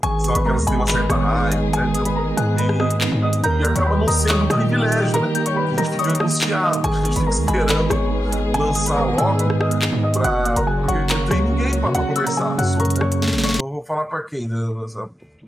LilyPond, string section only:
\new Staff \with { instrumentName = "String section" } { \time 4/4 \key gis \minor \tempo 4 = 141 << { <gis b gis'>1~ | <gis b gis'>1 | <g ais g'>1~ | <g ais g'>1 |
<gis b gis'>1~ | <gis b gis'>1 | <fis ais fis'>1~ | <fis ais fis'>1 | } \\ { dis1~ | dis1 | dis1~ | dis1~ |
dis1~ | dis1 | cis1~ | cis1 | } >> }